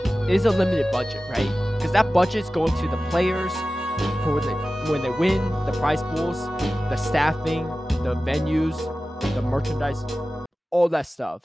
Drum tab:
HH |xxxxxxxxxxxx|xxxxxxxxxxxx|
SD |---o-----o--|---o-----o--|
BD |o-----o-----|o-----o-----|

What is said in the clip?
is a limited budget, right? Because that budget's going to the players for when they when they win, the prize pools, the staffing, the venues, the merchandise, all that stuff.